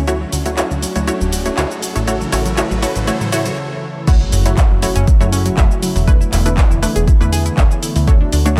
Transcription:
Already playing: analog synth bass D2, analog synth pad A3, riser
0.07 analog synth pad F#3 C#4 D4 F#4, synth pluck A3 E4 F#4 C#5, synth arpeggio sound F#4, closed hi-hat, shaker
0.21 synth arpeggio sound F#3
0.32 analog synth bass D2, synth arpeggio sound F#3, open hi-hat, shaker
0.46 synth arpeggio sound F#3, synth pluck A3 E4 F#4 C#5, closed hi-hat, shaker
0.57 synth pluck A3 E4 F#4 C#5, synth arpeggio sound F#4, clap, closed hi-hat, shaker
0.71 analog synth bass D2, synth arpeggio sound F#3, shaker
0.82 synth arpeggio sound F#3, open hi-hat, shaker
0.96 analog synth bass D2, synth arpeggio sound F#3, synth pluck A3 E4 F#4 C#5, closed hi-hat, shaker
1.07 synth pluck A3 E4 F#4 C#5, synth arpeggio sound F#4, closed hi-hat, shaker
1.21 analog synth bass D1, synth arpeggio sound F#3, shaker
1.33 synth arpeggio sound F#3, open hi-hat, shaker
1.46 synth arpeggio sound F#3, synth pluck A3 E4 F#4 C#5, closed hi-hat, shaker
1.57 analog synth bass D2, synth pluck A3 E4 F#4 C#5, synth arpeggio sound F#4, clap, closed hi-hat, shaker
1.71 synth arpeggio sound F#3, shaker
1.82 synth arpeggio sound F#3, open hi-hat, shaker
1.96 analog synth bass A1, synth arpeggio sound F#3, synth pluck A3 E4 F#4 C#5, closed hi-hat, shaker
2.07 analog synth pad C#3 E3 E4 A4, synth pluck A3 E4 F#4 C#5, synth arpeggio sound F#4, closed hi-hat, shaker
2.21 synth arpeggio sound F#3, shaker
2.32 analog synth bass A1, synth pluck A3 E4 F#4 C#5, synth arpeggio sound F#4, clap, open hi-hat, shaker
2.46 synth arpeggio sound F#3, closed hi-hat, shaker
2.57 synth pluck A3 E4 F#4 C#5, synth arpeggio sound F#4, clap, closed hi-hat, shaker
2.71 analog synth bass A1, synth arpeggio sound F#3, shaker
2.82 synth pluck A3 E4 F#4 C#5, synth arpeggio sound F#4, open hi-hat, shaker
2.96 analog synth bass A1, synth arpeggio sound F#3, closed hi-hat, shaker
3.07 synth pluck A3 E4 F#4 C#5, synth arpeggio sound F#4, closed hi-hat, shaker
3.21 analog synth bass A2, synth arpeggio sound F#3, shaker
3.32 synth pluck A3 E4 F#4 C#5, synth arpeggio sound F#4, open hi-hat, shaker
3.46 synth arpeggio sound F#3, closed hi-hat, shaker
4.07 analog synth pad C#3 F#3 A3 E4 F#4, synth pluck A3 E4 F#4 C#5, synth arpeggio sound F#4, kick, closed hi-hat, crash, impact, shaker
4.21 synth arpeggio sound F#3
4.32 analog synth bass F#1, synth arpeggio sound F#3, open hi-hat, shaker
4.46 synth arpeggio sound F#3, synth pluck A3 E4 F#4 C#5, closed hi-hat, shaker
4.57 synth arpeggio sound F#4, kick, clap, closed hi-hat, shaker
4.71 analog synth bass F#1, synth arpeggio sound F#3
4.82 synth arpeggio sound F#3, synth pluck A3 E4 F#4 C#5, open hi-hat, shaker
4.96 analog synth bass F#1, synth arpeggio sound C#4, closed hi-hat, shaker
5.07 synth arpeggio sound F#3, kick, closed hi-hat, shaker
5.21 analog synth bass F#2, synth arpeggio sound F#3, synth pluck A3 E4 F#4 C#5, shaker
5.33 synth arpeggio sound C#4, open hi-hat, shaker
5.46 synth arpeggio sound F#3, closed hi-hat, shaker
5.57 analog synth bass F#1, synth arpeggio sound F#3, synth pluck A3 E4 F#4 E5, kick, clap, closed hi-hat, shaker
5.71 shaker
5.82 synth arpeggio sound F#3, open hi-hat, shaker
5.96 analog synth bass E1, synth arpeggio sound F#3, open hi-hat, shaker
6.07 analog synth pad D3 E3 B3, synth pluck A3 D4 E4 B4, synth arpeggio sound B4, kick, closed hi-hat, shaker
6.21 synth arpeggio sound E4, shaker
6.32 analog synth bass E1, synth arpeggio sound E4, clap, open hi-hat, shaker
6.46 synth pluck A3 D4 E4 B4, synth arpeggio sound E4, closed hi-hat, shaker
6.57 synth arpeggio sound B4, kick, clap, closed hi-hat, shaker
6.71 analog synth bass E1, synth arpeggio sound E4, shaker
6.83 synth pluck A3 D4 E4 B4, synth arpeggio sound E4, open hi-hat, shaker
6.96 analog synth bass E1, synth arpeggio sound G#4, closed hi-hat, shaker
7.08 synth arpeggio sound E4, kick, closed hi-hat, shaker
7.21 analog synth bass E2, synth pluck A3 D4 E4 B4, synth arpeggio sound E4, shaker
7.33 synth arpeggio sound G#4, open hi-hat, shaker
7.46 synth arpeggio sound E4, closed hi-hat, shaker
7.57 analog synth bass E1, synth pluck A3 D4 E4 C#5, synth arpeggio sound E4, kick, clap, closed hi-hat, shaker
7.71 shaker
7.83 synth arpeggio sound E4, open hi-hat, shaker
7.96 analog synth bass D2, synth arpeggio sound E4, open hi-hat, shaker
8.07 analog synth pad D3 F#3 D4 F#4, synth pluck A3 D4 F#4 C#5, synth arpeggio sound A4, kick, closed hi-hat, shaker
8.21 synth arpeggio sound D4
8.32 analog synth bass D2, synth arpeggio sound D4, open hi-hat, shaker
8.46 synth pluck A3 D4 F#4 C#5, synth arpeggio sound D4, closed hi-hat, shaker

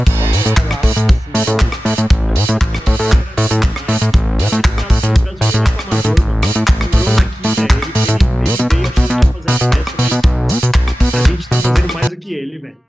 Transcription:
0.07 analog synth bass A1, kick, closed hi-hat, crash
0.33 analog synth bass A2, open hi-hat
0.45 analog synth bass A2, closed hi-hat
0.57 analog synth bass A1, kick, clap, closed hi-hat
0.71 cross-stick
0.83 analog synth bass A2, kick, open hi-hat
0.96 analog synth bass A2, closed hi-hat
1.09 analog synth bass A1, kick, closed hi-hat
1.34 analog synth bass A2, open hi-hat
1.47 analog synth bass A2, closed hi-hat
1.59 analog synth bass A1, kick, clap, closed hi-hat
1.72 cross-stick
1.85 analog synth bass A2, open hi-hat
1.98 analog synth bass A2, closed hi-hat
2.10 analog synth bass A1, kick, closed hi-hat
2.36 analog synth bass A2, open hi-hat
2.49 analog synth bass A2, closed hi-hat
2.61 analog synth bass A1, kick, clap, closed hi-hat
2.75 cross-stick
2.86 analog synth bass A2, kick, open hi-hat
2.99 analog synth bass A2, open hi-hat
3.12 analog synth bass A1, kick, clap
3.37 analog synth bass A2, open hi-hat
3.51 analog synth bass A2, closed hi-hat
3.63 analog synth bass A1, kick, clap, closed hi-hat
3.76 cross-stick
3.88 analog synth bass A2, open hi-hat
4.01 analog synth bass A2, closed hi-hat
4.14 analog synth bass A1, kick, closed hi-hat
4.39 analog synth bass A2, open hi-hat
4.52 analog synth bass A2, closed hi-hat
4.65 analog synth bass A1, kick, clap, closed hi-hat
4.78 cross-stick
4.90 analog synth bass A2, kick, open hi-hat
5.03 analog synth bass A2, closed hi-hat
5.16 analog synth bass A1, kick, closed hi-hat
5.41 analog synth bass A2, open hi-hat
5.54 analog synth bass A2, closed hi-hat
5.66 analog synth bass A1, kick, clap, closed hi-hat
5.79 cross-stick
5.91 analog synth bass A2, open hi-hat
6.04 analog synth bass A2, closed hi-hat
6.17 analog synth bass A1, kick, closed hi-hat
6.42 analog synth bass A2, cross-stick, open hi-hat
6.55 analog synth bass A2, closed hi-hat
6.67 analog synth bass A1, kick, clap, closed hi-hat
6.81 cross-stick
6.92 analog synth bass A2, kick, open hi-hat
7.06 analog synth bass A2, open hi-hat
7.18 analog synth bass A1, kick, clap
7.44 analog synth bass A2, open hi-hat
7.57 analog synth bass A2, closed hi-hat
7.70 analog synth bass A1, kick, clap, closed hi-hat
7.82 cross-stick
7.95 analog synth bass A2, open hi-hat
8.08 analog synth bass A2, closed hi-hat
8.21 analog synth bass B1, kick, closed hi-hat
8.46 analog synth bass B2, open hi-hat
8.59 analog synth bass B2, closed hi-hat
8.71 analog synth bass B1, kick, clap, closed hi-hat
8.84 cross-stick
8.96 analog synth bass B2, kick, open hi-hat
9.10 analog synth bass B2, closed hi-hat
9.22 analog synth bass B1, kick, closed hi-hat
9.48 analog synth bass B2, open hi-hat
9.61 analog synth bass B2, closed hi-hat
9.73 analog synth bass B1, kick, clap, closed hi-hat
9.87 cross-stick
9.98 analog synth bass B2, open hi-hat
10.11 analog synth bass B2, closed hi-hat
10.24 analog synth bass B1, kick, closed hi-hat
10.50 analog synth bass B2, open hi-hat
10.63 analog synth bass B2, closed hi-hat
10.74 analog synth bass B1, kick, clap, closed hi-hat
10.88 cross-stick
11.00 analog synth bass B2, kick, open hi-hat
11.13 analog synth bass B2, open hi-hat
11.25 analog synth bass B1, kick, clap
11.51 analog synth bass B2, open hi-hat
11.64 analog synth bass B2, closed hi-hat
11.76 analog synth bass B1, kick, clap, closed hi-hat
11.89 cross-stick
12.02 analog synth bass B2, open hi-hat

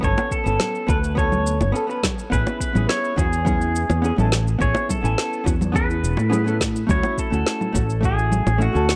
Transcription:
0.01 fretless electric bass G1, hollow-body jazz guitar B3 C#4 A4, pedal steel guitar C#5, kick, shaker
0.18 high bongo, shaker
0.31 pedal steel guitar A4, kick, shaker
0.44 fretless electric bass G1, hollow-body jazz guitar B3 C#4 A4, shaker
0.60 snare, low conga, shaker
0.75 shaker
0.87 fretless electric bass D2, hollow-body jazz guitar B3 C#4 A4, pedal steel guitar B4, kick, high bongo, shaker
1.04 shaker
1.15 hollow-body jazz guitar B3 C#4 A4, pedal steel guitar C#5, kick, shaker
1.32 low conga, shaker
1.47 shaker
1.60 fretless electric bass G1, high bongo, shaker
1.72 hollow-body jazz guitar B3 C#4 A4, shaker
1.87 hollow-body jazz guitar B3 C#4 B4, shaker
2.03 kick, snare, low conga, shaker
2.19 shaker
2.30 fretless electric bass A1, hollow-body jazz guitar B3 C#4 E4 G#4, pedal steel guitar B4, kick, shaker
2.47 high bongo, shaker
2.60 pedal steel guitar B4, kick, shaker
2.73 fretless electric bass A1, hollow-body jazz guitar B3 C#4 E4, low conga, shaker
2.77 hollow-body jazz guitar G#4
2.89 pedal steel guitar C#5, snare, shaker
3.04 shaker
3.16 fretless electric bass E2, hollow-body jazz guitar B3 C#4 F#4, pedal steel guitar G#4, kick, high bongo, shaker
3.33 shaker
3.45 hollow-body jazz guitar B3 C#4 E4 G#4, kick, low conga, shaker
3.61 shaker
3.76 shaker
3.89 fretless electric bass E2, high bongo, shaker
4.02 hollow-body jazz guitar B3 C#4 G#4, shaker
4.16 fretless electric bass A1, hollow-body jazz guitar B3 C#4 E4 A4, low conga, shaker
4.32 snare, shaker
4.47 shaker
4.59 fretless electric bass A1, hollow-body jazz guitar B3 C#4 E4 G#4, pedal steel guitar C#5, kick, shaker
4.75 high bongo, shaker
4.89 pedal steel guitar A4, kick, low conga, shaker
5.02 fretless electric bass A1, hollow-body jazz guitar B3 C#4 E4 G#5, shaker
5.18 snare, shaker
5.33 shaker
5.44 fretless electric bass E2, hollow-body jazz guitar B3 C#4 F#4, kick, high bongo, shaker
5.61 low conga, shaker
5.72 hollow-body jazz guitar B3 C#4 E4 G#4, pedal steel guitar B4, kick, shaker
5.90 shaker
6.03 fretless electric bass E1, shaker
6.17 fretless electric bass A2, high bongo, shaker
6.30 hollow-body jazz guitar B3 C#4 E4 G#4, low conga, shaker
6.44 hollow-body jazz guitar B3 C#4 E4 A4, shaker
6.61 kick, snare, shaker
6.76 shaker
6.87 fretless electric bass D2, hollow-body jazz guitar A3 C#4 E4 F#4, kick, low conga, shaker
6.91 pedal steel guitar C#5
7.03 high bongo, shaker
7.18 pedal steel guitar A4, kick, shaker
7.30 fretless electric bass D2, hollow-body jazz guitar A3 C#4 E4 F#4, shaker
7.47 snare, shaker
7.61 low conga, shaker
7.73 fretless electric bass A1, hollow-body jazz guitar A3 C#4 F#4, kick, high bongo, shaker
7.90 shaker
8.01 hollow-body jazz guitar A3 C#4 E4, kick, shaker
8.05 hollow-body jazz guitar F#4, pedal steel guitar G#4
8.19 shaker
8.32 low conga, shaker
8.46 fretless electric bass A1, high bongo, shaker
8.58 hollow-body jazz guitar A3 C#4 E4 F#4, shaker
8.63 pedal steel guitar F#4
8.72 fretless electric bass D2, hollow-body jazz guitar A3 C#4 A4, shaker
8.89 snare, shaker

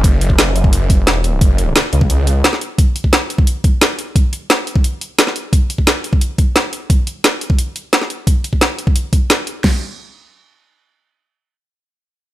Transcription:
Already playing: detuned saw bass F#1
0.04 kick, closed hi-hat
0.21 closed hi-hat
0.30 kick
0.39 snare, closed hi-hat
0.56 closed hi-hat
0.64 kick
0.73 closed hi-hat
0.90 kick, closed hi-hat
1.07 detuned saw bass E1, snare, closed hi-hat
1.24 closed hi-hat
1.41 detuned saw bass F#1, kick, closed hi-hat
1.58 closed hi-hat
1.76 snare, closed hi-hat
1.93 detuned saw bass C#2, closed hi-hat
2.01 kick
2.10 closed hi-hat
2.27 closed hi-hat
2.44 snare, closed hi-hat
2.53 snare
2.61 closed hi-hat
2.78 kick, closed hi-hat
2.96 closed hi-hat
3.04 kick
3.13 snare, closed hi-hat
3.30 closed hi-hat
3.38 kick
3.47 closed hi-hat
3.64 kick, closed hi-hat
3.81 snare, closed hi-hat
3.99 closed hi-hat
4.16 kick, closed hi-hat
4.33 closed hi-hat
4.50 snare, closed hi-hat
4.67 closed hi-hat
4.76 kick
4.84 closed hi-hat
5.01 closed hi-hat
5.19 snare, closed hi-hat
5.27 snare
5.36 closed hi-hat
5.53 kick, closed hi-hat
5.70 closed hi-hat
5.78 kick
5.87 snare, closed hi-hat
6.04 closed hi-hat
6.13 kick
6.21 closed hi-hat
6.38 kick, closed hi-hat
6.56 snare, closed hi-hat
6.73 closed hi-hat
6.90 kick, closed hi-hat
7.07 closed hi-hat
7.24 snare, closed hi-hat
7.41 closed hi-hat
7.50 kick
7.59 closed hi-hat
7.76 closed hi-hat
7.93 snare, closed hi-hat
8.01 snare
8.10 closed hi-hat
8.27 kick, closed hi-hat
8.44 closed hi-hat
8.53 kick
8.61 snare, closed hi-hat
8.79 closed hi-hat
8.87 kick
8.96 closed hi-hat
9.13 kick, closed hi-hat
9.30 snare, closed hi-hat
9.47 closed hi-hat
9.64 kick, snare, crash

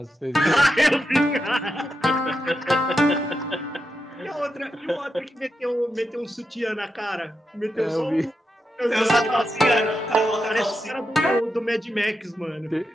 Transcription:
0.35 koto D#4
1.15 koto D4
2.04 koto C4
2.70 koto C4
2.97 koto D4
9.10 shamisen A3, koto G4
9.61 shamisen G3, koto A4
10.15 shamisen A3
10.40 koto G#4
10.59 koto G4
11.16 koto G4

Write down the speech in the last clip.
Vocês viram? Eu vi. e a outra, e a outra que meteu, meteu um sutiã na cara. Meteu É, só um. Usar calcinha, o cara coloca a Parece o calcinha. cara do, do Mad Max, mano.